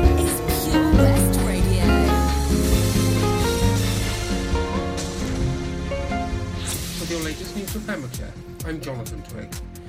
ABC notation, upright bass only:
X:1
M:4/4
L:1/8
Q:1/4=134
K:Db
V:1 name="Upright bass" clef=bass
E,, z E,,2 A,,,3 A,,, | D,,4 A,,, A,,,2 E,, | A,,,4 E,, E,,2 A,,, | D,,4 A,,, A,,,2 D,, |
A,,,4 E,, E,,2 A,,, |]